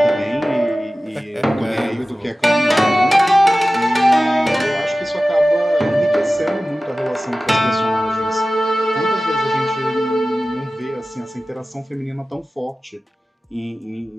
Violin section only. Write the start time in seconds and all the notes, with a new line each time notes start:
2.44 D5
2.70 G5
2.78 F#5
3.12 G5
3.45 A5
4.12 D#5
4.46 D5
4.61 D5
7.48 A4